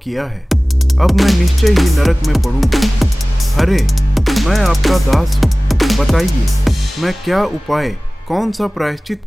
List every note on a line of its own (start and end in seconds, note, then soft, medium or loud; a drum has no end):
0.51 2.04 C2 medium
0.51 kick loud
0.51 closed hi-hat medium
0.71 closed hi-hat medium
0.81 closed hi-hat medium
0.90 closed hi-hat medium
1.09 kick loud
1.09 closed hi-hat medium
1.20 snare medium
1.28 snare loud
1.28 closed hi-hat medium
1.48 closed hi-hat medium
1.58 closed hi-hat medium
1.67 closed hi-hat medium
1.77 snare medium
1.86 open hi-hat medium
2.05 3.57 F1 medium
2.05 kick loud
2.05 closed hi-hat medium
2.24 closed hi-hat medium
2.35 kick loud
2.35 closed hi-hat medium
2.44 closed hi-hat medium
2.63 kick medium
2.63 closed hi-hat medium
2.73 snare medium
2.82 snare loud
2.82 closed hi-hat medium
3.01 kick loud
3.01 closed hi-hat medium
3.12 closed hi-hat medium
3.21 closed hi-hat medium
3.40 open hi-hat medium
3.59 5.11 G1 medium
3.59 kick loud
3.59 closed hi-hat medium
3.78 closed hi-hat medium
3.89 closed hi-hat medium
3.98 closed hi-hat medium
4.17 kick loud
4.17 closed hi-hat medium
4.27 snare medium
4.36 snare loud
4.36 closed hi-hat medium
4.55 closed hi-hat medium
4.66 closed hi-hat medium
4.75 closed hi-hat medium
4.85 snare medium
4.94 open hi-hat medium
5.13 6.65 G1 medium
5.13 kick loud
5.13 closed hi-hat medium
5.32 closed hi-hat medium
5.43 kick loud
5.43 closed hi-hat medium
5.52 closed hi-hat medium
5.71 kick medium
5.71 closed hi-hat medium
5.81 snare medium
5.90 snare loud
5.90 closed hi-hat medium
6.09 kick loud
6.09 closed hi-hat medium
6.20 closed hi-hat medium
6.28 closed hi-hat medium
6.48 open hi-hat medium
6.67 6.85 G1 loud
6.67 kick loud
6.67 crash medium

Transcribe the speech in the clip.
किया है। अब मैं निश्चय ही नरक में पड़ूँगा। हरे, मैं आपका दास हूँ। बताइए, मैं क्या उपाय कौन सा प्रायश्चित